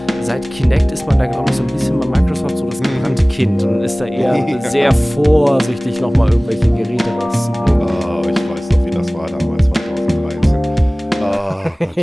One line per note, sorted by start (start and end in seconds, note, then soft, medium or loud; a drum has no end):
0.00 0.60 C2 loud
0.00 1.39 G3 medium
0.00 1.41 C4 medium
0.00 1.42 F4 medium
0.00 0.75 A#4 medium
0.00 0.76 D#5 medium
0.09 finger snap medium
0.09 snare loud
0.09 closed hi-hat medium
0.29 closed hi-hat soft
0.45 closed hi-hat medium
0.63 1.10 D2 medium
0.63 kick medium
0.63 closed hi-hat soft
0.76 0.97 G4 soft
0.76 0.97 D#5 medium
0.76 kick medium
0.76 closed hi-hat medium
0.99 1.12 A#4 soft
0.99 1.11 G5 medium
0.99 closed hi-hat soft
1.11 1.41 C2 medium
1.11 1.32 F5 medium
1.11 kick medium
1.11 closed hi-hat medium
1.33 1.45 G4 medium
1.33 1.65 D#5 medium
1.33 closed hi-hat soft
1.42 2.13 A#3 medium
1.42 2.14 C#4 medium
1.42 2.14 E4 medium
1.42 2.15 G4 medium
1.47 1.76 C2 medium
1.47 2.16 C5 medium
1.47 finger snap medium
1.47 snare loud
1.47 closed hi-hat medium
1.69 closed hi-hat soft
1.81 2.11 C2 medium
1.81 closed hi-hat medium
2.02 closed hi-hat soft
2.10 3.46 G3 medium
2.10 3.49 C4 medium
2.15 3.36 F2 loud
2.15 3.50 F4 medium
2.15 3.51 A#4 medium
2.15 kick loud
2.15 closed hi-hat medium
2.20 3.53 D#5 medium
2.36 closed hi-hat soft
2.49 closed hi-hat medium
2.71 closed hi-hat soft
2.84 finger snap medium
2.84 snare loud
2.84 closed hi-hat medium
3.05 closed hi-hat medium
3.19 kick medium
3.19 closed hi-hat medium
3.40 3.51 G2 medium
3.40 closed hi-hat soft
3.48 4.84 G3 medium
3.48 4.86 C4 medium
3.52 4.88 F4 medium
3.52 4.89 A#4 medium
3.58 3.63 C5 medium
3.64 4.93 D5 medium
3.87 4.19 F5 medium
4.22 4.54 G5 medium
4.57 4.89 G5 medium
4.85 6.57 G3 medium
4.85 6.58 C4 medium
4.90 6.11 A#2 loud
4.90 6.59 F4 medium
4.90 6.61 A#4 medium
4.90 kick loud
4.90 closed hi-hat medium
4.95 6.62 D5 medium
5.11 closed hi-hat soft
5.25 kick medium
5.25 closed hi-hat medium
5.47 closed hi-hat medium
5.60 finger snap medium
5.60 snare loud
5.60 closed hi-hat medium
5.81 closed hi-hat medium
5.96 closed hi-hat medium
6.15 6.62 C3 medium
6.15 kick medium
6.15 closed hi-hat soft
6.28 kick medium
6.28 closed hi-hat medium
6.51 closed hi-hat soft
6.61 6.93 A#2 medium
6.61 7.65 G3 medium
6.61 7.63 C4 soft
6.61 7.65 F4 medium
6.61 7.67 A#4 soft
6.61 kick medium
6.61 closed hi-hat medium
6.65 6.72 D#5 soft
6.72 7.02 F5 medium
6.85 closed hi-hat soft
6.97 7.18 D5 soft
6.97 7.17 A#5 medium
6.97 finger snap medium
6.97 snare loud
6.97 closed hi-hat medium
7.18 7.32 F5 medium
7.18 7.31 D6 medium
7.18 closed hi-hat soft
7.33 7.63 A#2 medium
7.33 7.53 D5 medium
7.33 7.52 A#5 medium
7.33 closed hi-hat medium
7.53 7.86 G#5 medium
7.53 closed hi-hat medium
7.62 7.72 F3 medium
7.62 9.68 C4 medium
7.67 8.91 D#2 loud
7.67 9.70 G3 medium
7.67 9.70 F4 medium
7.67 9.71 A#4 medium
7.67 kick loud
7.67 closed hi-hat medium
7.71 9.72 D5 medium
7.88 snare soft
7.88 closed hi-hat soft
8.01 closed hi-hat medium
8.23 closed hi-hat medium
8.36 finger snap medium
8.36 snare loud
8.36 closed hi-hat medium
8.57 closed hi-hat medium
8.71 kick loud
8.71 closed hi-hat medium
8.92 9.33 F2 medium
8.92 closed hi-hat soft
9.08 closed hi-hat medium
9.28 closed hi-hat soft
9.40 9.69 D#2 medium
9.40 closed hi-hat medium
9.59 kick medium
9.59 closed hi-hat soft
9.72 10.42 G3 medium
9.72 10.42 C4 soft
9.72 10.43 F4 medium
9.72 10.43 A#4 medium
9.72 closed hi-hat medium
9.76 10.44 D5 medium
9.76 finger snap medium
9.76 snare loud
9.97 closed hi-hat soft
10.09 10.38 D#2 medium
10.09 closed hi-hat medium
10.31 closed hi-hat soft
10.37 11.38 A3 medium
10.37 11.38 D4 medium
10.42 11.38 D2 loud
10.42 11.38 G4 medium
10.42 11.38 C5 medium
10.42 kick medium
10.42 closed hi-hat medium
10.47 11.38 F5 medium
10.64 closed hi-hat soft
10.77 kick medium
10.77 closed hi-hat medium
10.99 closed hi-hat soft
11.12 finger snap medium
11.12 snare loud
11.12 closed hi-hat medium
11.33 closed hi-hat medium